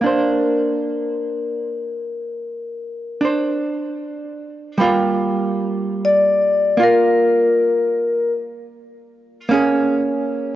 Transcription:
Already playing: A#4
0.01 A#3 D4
0.06 C5
3.21 D4 C5
4.78 G3 A#3 F4
6.05 D5
6.77 A#3 F4
6.83 A#4
9.49 A#3 C#4 G#4

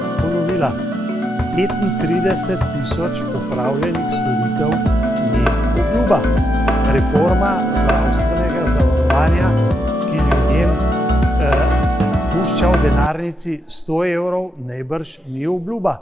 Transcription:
Already playing: A3 A4 F#6
0.00 B2 E3 F#3 A3 D4 F#4 D5
0.19 F#3, cajon bass
0.32 D4
0.49 A4, cajon slap
0.61 B3
0.79 D4
0.92 F#3 E5
1.08 D4 F#4
1.22 B3 F#5
1.39 B3, cajon bass
1.52 D4 F#5
1.69 B3, cajon slap
1.82 A3
1.99 D4, cajon slap
2.13 B3
2.30 D4, cajon slap
2.38 F#5
2.43 F#3 E5
2.61 F#3, cajon bass
2.74 D4
2.91 A4, cajon bass, cajon slap
3.04 B3 D5
3.22 D4
3.28 C5
3.34 F#3 B4
3.52 F#4, cajon slap
3.64 B3 A4
3.82 B3, cajon slap
3.95 A3 F#5, cajon slap
4.12 A4
4.26 A3
4.43 F#3
4.56 D4
4.72 B3, cajon slap
4.84 A1 A2 D3 G3 A3 C4 E4 E5, kick, cabasa
5.03 B3, cabasa
5.16 A3, cabasa
5.32 A1 D3 G3 A3 E4, cabasa
5.46 A4, snare, cabasa
5.64 B3, cabasa
5.74 D3 G3 E4 D5, kick, cabasa
5.94 A1 A3, cabasa
6.06 B3 C5, cabasa
6.24 A1 B3, cabasa
6.36 C4 G5, kick, cabasa
6.54 A3, cabasa
6.67 D3 G3 C4 E4 A4, snare, cabasa
6.84 D3 G3 A3 E4, cabasa
6.98 C4, kick, cabasa
7.15 B4, low conga, cabasa
7.27 A1 D3 G3 A3 C4 E4 F#5, kick, cabasa
7.45 B3, cabasa
7.58 A3, cabasa
7.75 A1 D3 G3 A3 E4, cabasa
7.89 A4, snare, cabasa
8.06 B3, cabasa
8.17 D3 G3 E4 E5, kick, cabasa
8.36 A1 A3, cabasa
8.50 B3, cabasa
8.66 A1 B3, cabasa
8.79 D2 C4 C5, kick, cabasa
8.97 A3, cabasa
9.08 D3 G3 C4 E4 A4, snare, cabasa
9.26 D3 G3 A3 E4, kick, cabasa
9.40 A2 C4, kick, cabasa
9.57 B4, cabasa
9.70 B1 B2 E3 F#3 A3 D4 F#4 D5, kick, cabasa
9.88 A3, cabasa
10.01 F#3, cabasa
10.17 B1 E3 F#3 A3 D4 F#4, cabasa
10.23 D4
10.31 F#4, snare, cabasa
10.49 A3, cabasa
10.59 E3 A3 D4 E5, kick, cabasa
10.64 F#4
10.79 B1 F#3, cabasa
10.91 A3 F#5, cabasa
11.09 B1 A3, cabasa
11.21 B3 F#5, kick, cabasa
11.40 F#3, cabasa
11.52 E3 A3 D4 F#4, snare, cabasa
11.69 E3 F#3 A3 D4 F#4, cabasa
11.83 B3, kick, cabasa
12.00 A4, low conga, cabasa
12.07 F#5
12.12 B1 E3 F#3 A3 D4 F#4 E5, kick, cabasa
12.31 A3, cabasa
12.44 F#3, cabasa
12.60 B1 E3 F#3 A3 D4 F#4 D5, cabasa
12.72 F#4 F#5, snare, cabasa
12.92 A3, cabasa
13.02 E3

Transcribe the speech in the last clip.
ponovila. 35 tisoč opravljenih storitev ni obljuba. Reforma zdravstvenega zavarovanja, ki ljudem eh, pušča v denarnici 100 evrov, najbrž ni obljuba.